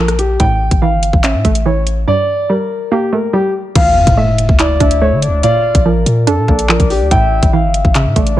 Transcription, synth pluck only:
0.00 0.40 F3 medium
0.00 0.40 A#3 medium
0.00 0.40 D4 loud
0.40 1.45 A2 loud
0.82 1.64 E3 medium
1.24 2.08 C#4 loud
1.45 2.08 A3 medium
1.66 2.08 E3 medium
2.07 3.12 G2 medium
2.50 3.32 G3 medium
2.92 3.76 A#3 medium
3.13 3.76 A3 medium
3.33 3.75 G3 medium
3.76 4.80 E3 medium
4.17 5.00 A3 medium
4.60 5.43 E4 loud
4.80 5.43 D4 medium
5.02 5.43 A3 medium
5.43 6.48 A#2 medium
5.85 6.68 F3 medium
6.27 7.11 D4 loud
6.48 7.11 A#3 medium
6.69 7.11 F3 medium
7.11 8.16 A2 loud
7.53 8.36 E3 medium
7.95 8.40 C#3 loud
8.16 8.40 A3 medium

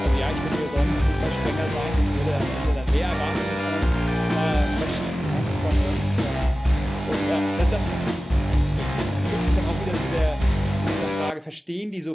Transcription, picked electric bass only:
0.06 0.27 G1 loud
0.33 0.53 F1 loud
0.56 muted picked electric bass stroke soft
0.76 0.98 G1 medium
1.01 1.22 G1 medium
1.24 1.46 C2 loud
1.48 1.69 G1 medium
1.72 1.93 A#1 loud
1.95 2.17 G1 loud
2.17 2.39 G1 medium
2.39 2.62 C2 medium
2.64 muted picked electric bass stroke soft
2.89 3.33 G1 loud
3.36 3.80 G2 loud
3.83 4.50 A#1 loud
4.54 4.76 G1 loud
4.79 5.22 F1 medium
5.26 5.69 G1 medium
5.72 5.94 G1 loud
5.95 6.17 G1 loud
6.18 6.41 C2 loud
6.43 muted picked electric bass stroke soft
6.66 7.10 G1 loud
7.13 7.57 G2 loud
7.60 7.82 G1 loud
7.86 8.07 F1 loud
8.08 muted picked electric bass stroke soft
8.31 8.53 G1 loud
8.54 8.76 G1 medium
8.78 9.00 C2 loud
9.01 9.23 G1 medium
9.25 9.47 A#1 loud
9.49 9.70 G1 loud
9.72 9.94 G1 medium
9.97 10.18 C2 loud
10.19 muted picked electric bass stroke soft
10.42 10.86 G1 medium
10.90 11.30 G2 loud

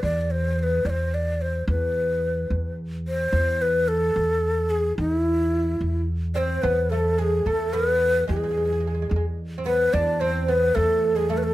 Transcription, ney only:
0.03 0.21 D5 medium
0.21 0.32 D5 medium
0.31 0.59 C5 medium
0.59 0.64 C5 medium
0.63 0.88 B4 medium
0.86 1.16 C5 medium
0.86 0.91 D5 medium
1.14 1.43 D5 medium
1.41 1.69 C5 medium
1.69 2.75 B4 medium
3.08 3.63 C5 medium
3.62 3.90 B4 medium
3.88 4.72 A4 medium
4.70 4.97 G#4 medium
4.98 5.15 D#4 medium
5.15 6.04 E4 medium
6.34 6.64 C5 medium
6.34 6.39 D5 medium
6.62 6.92 B4 medium
6.90 7.20 A4 medium
7.19 7.48 G#4 medium
7.46 7.75 A4 medium
7.74 8.29 B4 medium
8.30 9.35 G#4 medium
9.66 9.95 B4 medium
9.93 10.22 D5 medium
10.20 10.50 C5 medium
10.49 10.77 B4 medium
10.75 11.17 A4 medium
11.16 11.31 G#4 medium
11.30 11.39 A4 medium
11.38 11.45 B4 medium
11.43 11.53 A4 medium

